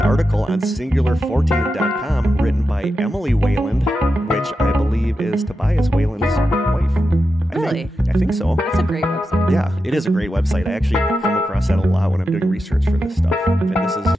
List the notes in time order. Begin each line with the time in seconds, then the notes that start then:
0.03 G#1 G#3
0.33 muted clean electric guitar stroke
0.48 F#3
0.63 G#3
0.76 muted fingered electric bass stroke
0.91 D#2, muted clean electric guitar stroke
1.07 B3
1.21 C4, muted fingered electric bass stroke
1.36 D#2
1.51 F#4 C5 F5, muted clean electric guitar stroke
1.66 C4
1.80 G#3 F#4 C5 F5
1.96 muted clean electric guitar stroke
2.10 C2
2.25 C2 G#3
2.39 C#2 C#4
2.69 muted clean electric guitar stroke
2.84 F3
2.98 G#3
3.14 muted fingered electric bass stroke
3.28 G#1, muted clean electric guitar stroke
3.43 B3
3.57 C#4, muted fingered electric bass stroke
3.72 B1
3.86 F4 B4 D#5, muted clean electric guitar stroke
4.01 C#2 C#4
4.16 G#3
4.30 C#3 F4 B4 D#5
4.45 muted clean electric guitar stroke
4.60 C2 C#4 F4 B4 D#5
4.75 C#2 C#4
5.04 muted clean electric guitar stroke
5.19 F3
5.33 G#3
5.47 muted fingered electric bass stroke
5.62 G#1, muted clean electric guitar stroke
5.78 B3
5.92 G#1 C#4
6.21 F1 F4 B4 D#5, muted clean electric guitar stroke
6.36 G#1 C#4
6.51 G#3 F4 B4 D#5
6.66 B1, muted clean electric guitar stroke
6.81 C#2
6.96 D#2 G#3
7.10 E2 E3
7.42 muted clean electric guitar stroke
7.56 D#3
7.71 E3
7.85 muted fingered electric bass stroke
7.99 B1, muted clean electric guitar stroke
8.15 F#3
8.29 G#3
8.44 D#2
8.58 G#4 B4 D#5, muted clean electric guitar stroke
8.73 E2 G#3
8.89 E3
9.03 E3 G#4 B4 D#5
9.18 muted clean electric guitar stroke
9.32 F2 G#3 G#4 B4 D#5
9.48 F#2 F#3
9.77 muted clean electric guitar stroke
9.92 E3
10.07 F#3
10.22 muted fingered electric bass stroke
10.36 C#2, muted clean electric guitar stroke
10.51 G#3
10.66 A#3, muted fingered electric bass stroke
10.81 C#2
10.94 G#4 A#4 E5, muted clean electric guitar stroke
11.10 A#3
11.23 G#3 G#4 A#4 E5
11.40 muted clean electric guitar stroke
11.54 B1
11.69 F2 G#3
11.83 F#2 F#3
12.14 muted clean electric guitar stroke
12.28 E3
12.42 F#3
12.58 muted fingered electric bass stroke
12.72 C#2, muted clean electric guitar stroke
12.87 G#3
13.02 A#3, muted fingered electric bass stroke
13.17 E2
13.31 G#4 A#4 E5, muted clean electric guitar stroke
13.47 F#2 A#3
13.61 F#3
13.76 F#3 G#4 A#4 E5
13.91 muted clean electric guitar stroke
14.05 F2 A#3 G#4 A#4 E5